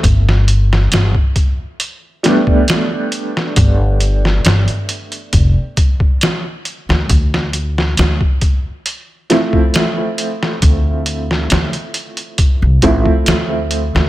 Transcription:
<<
  \new Staff \with { instrumentName = "Felt piano" } { \time 4/4 \key d \dorian \tempo 4 = 68 r2 r8 <g a b d'>4.~ | <g a b d'>2~ <g a b d'>8 r4. | r2 r8 <f a c' e'>4.~ | <f a c' e'>2~ <f a c' e'>8 <f a c' e'>4. | }
  \new Staff \with { instrumentName = "Upright bass" } { \clef bass \time 4/4 \key d \dorian g,,4 g,,16 r2 r8. | g,,4 g,,16 r8. f,,16 r4. d,16 | d,4 d,16 r2 r8. | d,4 d,16 r4 c,16 a,,16 r16 d,8. d,16 | }
  \new DrumStaff \with { instrumentName = "Drums" } \drummode { \time 4/4 <hh bd>16 sn16 hh16 sn16 <hh sn>16 bd16 <hh bd>8 hh8 <hh sn>16 bd16 <hh sn>8 hh16 sn16 | <hh bd>8 hh16 sn16 <hh sn>16 hh16 hh16 hh16 <hh bd>8 <hh bd>16 bd16 <hh sn>8 hh16 sn16 | <hh bd>16 sn16 hh16 sn16 <hh sn>16 bd16 <hh bd>8 hh8 <hh sn>16 bd16 <hh sn>8 hh16 sn16 | <hh bd>8 hh16 sn16 <hh sn>16 hh16 hh16 hh16 <hh bd>8 <hh bd>16 bd16 <hh sn>8 hh16 sn16 | }
>>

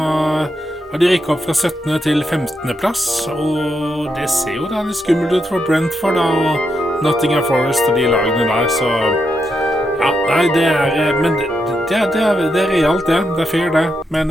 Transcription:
<<
  \new Staff \with { instrumentName = "Flute" } { \time 4/4 \key ees \major \tempo 4 = 120 r4 f'''8. r4 r16 f'''8. r16 | r4 ees'''8. r4 r16 f'''8. r16 | r4 ees'''8. r4 r16 ees'''8. r16 | ees'''16 f'''16 ees'''16 f'''16 ees'''16 f'''16 ees'''16 f'''16 d'''16 f'''16 d'''16 f'''16 d'''16 f'''16 d'''16 f'''16 |
ees'''16 g'''16 ees'''16 g'''16 ees'''16 g'''16 ees'''16 g'''16 ees'''16 g'''16 ees'''16 g'''16 ees'''16 g'''16 ees'''16 g'''16 | d'''16 bes''16 d'''16 bes''16 d'''16 bes''16 d'''16 bes''16 aes'''16 c''''16 aes'''16 c''''16 f'''16 d'''16 f'''16 d'''16 | ees'''16 g'''16 ees'''16 g'''16 ees'''8 f'''8 ees'''8 d'''8 c'''8 d'''8 | }
  \new Staff \with { instrumentName = "Oboe" } { \time 4/4 \key ees \major f''4. ees''8 d''8 f''8 d''8 bes'8 | ees''8 g''8 f''8 ees''8 d''8 ees''8 f''8 d''8 | ees''4. d''8 c''8 ees''8 d''8 c''8 | c'''8 bes''8 c'''8 ees'''8 d'''8 d'''8 c'''8 bes''8 |
c'''8 bes''8 d'''8 c'''8 bes''8 aes''8 g''8 r8 | bes''8 c'''8 bes''8 g''8 f''8 ees''8 d''8 f''8 | f''4 ees''2~ ees''8 r8 | }
  \new Staff \with { instrumentName = "Clarinet" } { \time 4/4 \key ees \major r4 bes'8. r4 r16 bes'8. r16 | r4 g'8. r4 r16 bes'8. r16 | r4 g'8. r4 r16 g'8. r16 | f'16 aes'16 f'16 aes'16 f'16 aes'16 f'16 aes'16 bes'16 aes'16 bes'16 aes'16 bes'16 aes'16 bes'16 aes'16 |
bes'16 g'16 bes'16 g'16 bes'16 g'16 bes'16 g'16 bes'16 g'16 bes'16 g'16 bes'16 g'16 bes'16 g'16 | bes'16 g'16 bes'16 g'16 bes'16 g'16 bes'16 g'16 ees''16 c''16 ees''16 c''16 aes'16 bes'16 aes'16 bes'16 | bes'16 g'16 bes'16 g'16 bes'16 g'16 bes'16 g'16 bes'16 g'16 bes'16 g'16 bes'16 g'16 bes'16 g'16 | }
  \new Staff \with { instrumentName = "French horn" } { \time 4/4 \key ees \major d'8 bes'8 aes'8 g'8 f'4 bes'4 | g'2 f'4 d'4 | ees'8 f'8 g'4. r8 bes'4 | aes'4 g'4 f'4 bes'4~ |
bes'4 g'4 g'4 bes'8 aes'8 | g'4 bes'4 aes'4 f'8 r8 | g'2.~ g'8 r8 | }
  \new Staff \with { instrumentName = "Bassoon" } { \clef bass \time 4/4 \key ees \major d,4 r4 d,4 r4 | ees,4 r4 bes,4 r4 | c4 r4 g,4 r4 | f,4 f,4 bes,4 bes,4 |
ees,4 ees,4 ees,4 ees,4 | g,4 g,4 aes,4 bes,4 | ees4 ees4 ees4 ees4 | }
>>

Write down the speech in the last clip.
har de rykka opp fra 17. til 15. plass, og det ser jo da litt skummelt ut for Brentford da, og Nottingham Forest og de lagene der, så ja, nei, det er eh, Men det, det, er, det, er, det er realt, det. Det er fair, det. Men